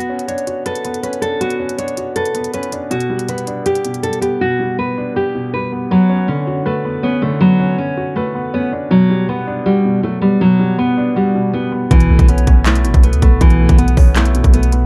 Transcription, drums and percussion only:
0.00 closed hi-hat
0.19 closed hi-hat
0.29 closed hi-hat
0.38 closed hi-hat
0.47 closed hi-hat
0.66 closed hi-hat
0.75 closed hi-hat
0.85 closed hi-hat
0.94 closed hi-hat
1.04 closed hi-hat
1.13 closed hi-hat
1.22 closed hi-hat
1.41 closed hi-hat
1.50 closed hi-hat
1.69 closed hi-hat
1.79 closed hi-hat
1.88 closed hi-hat
1.97 closed hi-hat
2.16 closed hi-hat
2.25 closed hi-hat
2.35 closed hi-hat
2.44 closed hi-hat
2.54 closed hi-hat
2.63 closed hi-hat
2.72 closed hi-hat
2.91 closed hi-hat
3.00 closed hi-hat
3.19 closed hi-hat
3.29 closed hi-hat
3.38 closed hi-hat
3.47 closed hi-hat
3.66 closed hi-hat
3.75 closed hi-hat
3.85 closed hi-hat
3.94 closed hi-hat
4.03 closed hi-hat
4.13 closed hi-hat
4.22 closed hi-hat
11.91 kick, closed hi-hat
12.00 closed hi-hat
12.19 kick, closed hi-hat
12.28 closed hi-hat
12.38 closed hi-hat
12.47 kick, closed hi-hat
12.66 clap, closed hi-hat
12.75 closed hi-hat
12.85 closed hi-hat
12.94 kick, closed hi-hat
13.03 closed hi-hat
13.13 closed hi-hat
13.22 kick, closed hi-hat
13.41 kick, closed hi-hat
13.50 closed hi-hat
13.69 kick, closed hi-hat
13.78 closed hi-hat
13.88 closed hi-hat
13.97 kick, open hi-hat
14.16 clap, closed hi-hat
14.25 closed hi-hat
14.35 closed hi-hat
14.44 kick, closed hi-hat
14.54 closed hi-hat
14.63 closed hi-hat
14.72 closed hi-hat

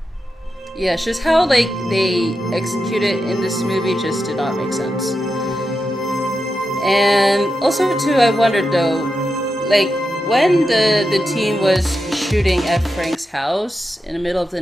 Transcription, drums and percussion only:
11.76 kick, ride
11.85 snare
11.94 ride
12.12 snare, ride
12.21 snare
12.30 kick, ride
12.40 kick
12.49 ride
12.58 snare
12.67 ride
12.76 kick
12.85 snare, ride
13.04 ride

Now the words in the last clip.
yeah, it's just how like they execute it in this movie just did not make sense. And also too, I wondered though, like when the the team was shooting at Frank's house in the middle of the